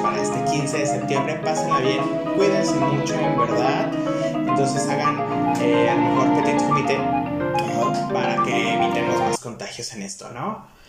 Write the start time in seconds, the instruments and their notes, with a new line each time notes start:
Already playing: double bass section F2, string section D#4 G#4
0.04 marimba G#3, flute D6
0.14 alto flute G#4, grand piano G#4
0.18 marimba C3 D4, flute D#5
0.32 marimba D#3 C4, grand piano F5
0.43 marimba C4, alto flute G#4, flute F5
0.60 marimba C3 D4, grand piano D#5
0.72 marimba D3 D#4, alto flute G#4, grand piano D5
0.88 marimba G#3, flute F5
1.01 marimba F3 D4, grand piano F5
1.15 double bass section C#2, marimba D#3 C#4, string section E4 B4, alto flute E4, grand piano E5, flute B5
1.29 marimba C#4
1.43 marimba B3 G#4, alto flute E4, grand piano D#5, flute D#5
1.56 marimba D#3 C#5, grand piano G#5
1.71 alto flute E4, flute C#6
1.84 marimba C#3 D#4, grand piano G#4, flute D#5
1.98 marimba E3 C#4, grand piano E5
2.02 alto flute E4
2.12 marimba C#4, flute E5
2.26 marimba C#3 D#4, grand piano D#5
2.31 alto flute E4
2.40 marimba D#3 E4, grand piano C#5
2.54 marimba B3, flute E5
2.61 alto flute E4
2.67 marimba G#3 D#4, grand piano E5
2.81 marimba D#3 C#4, grand piano E5, flute B5
2.90 alto flute E4
3.09 marimba B3 G#4, grand piano D#5, flute D#5
3.18 alto flute E4
3.23 marimba D#3 C#5, grand piano G#5
3.38 flute C#6
3.48 marimba D#4, alto flute E4, grand piano G#4, flute D#5
3.52 marimba C#3
3.64 marimba E3 C#4, grand piano E5
3.76 marimba C#4, alto flute E4, flute E5
3.92 marimba C#3 D#4, grand piano D#5
4.06 marimba D#3 E4, alto flute E4, grand piano C#5
4.21 marimba B3, flute E5
4.34 marimba G#3 D#4, grand piano E5
4.47 double bass section A#1, marimba D3 C4, string section D4 A#4, alto flute D4, grand piano F5, flute C6
4.63 marimba C4
4.75 marimba A#3 G#4, alto flute D4, grand piano D5, flute F5
4.89 marimba D3 C5, grand piano G#5
5.04 alto flute D4, flute D6
5.16 marimba C3 D4, grand piano G#4, flute F5
5.30 marimba F3 C4, grand piano F5
5.36 alto flute D4
5.46 marimba C4, flute G#5
5.58 marimba C3 D4, grand piano D5
5.65 alto flute D4
5.73 marimba D3 F4, grand piano C5
5.88 marimba A#3, flute G#5
5.94 alto flute D4
6.01 marimba G#3 D4, grand piano F5
6.14 marimba D3 C4, grand piano F5, flute C6
6.23 alto flute D4
6.29 marimba C4
6.43 marimba A#3 G#4, grand piano D5, flute F5
6.52 alto flute D4
6.56 marimba D3 C5, grand piano G#5
6.71 flute D6
6.80 alto flute D4, grand piano G#4
6.85 marimba C3 D4, flute F5
6.97 marimba F3 C4, grand piano F5
7.10 marimba C4, alto flute D4, flute G#5
7.26 marimba C3 D4, grand piano D5
7.39 marimba D3 F4, alto flute D4, grand piano C5
7.54 marimba A#3, flute G#5
7.68 marimba G#3 D4, grand piano F5
7.82 double bass section G2, marimba D3 C4, string section F4 A#4, alto flute F4, grand piano F5, flute C6
7.95 marimba C4
8.10 marimba A#3 G4, alto flute F4, grand piano D5
8.23 marimba D3 C5, grand piano G5
8.38 alto flute F4, flute D6
8.51 marimba C3 D4, grand piano G4, flute F5
8.65 marimba F3 C4, alto flute F4, grand piano F5
8.79 marimba C4, flute G5
8.92 marimba C3 D4, grand piano D5
8.98 alto flute F4
9.06 marimba D3 F4, grand piano C5
9.21 marimba A#3, flute G5
9.26 alto flute F4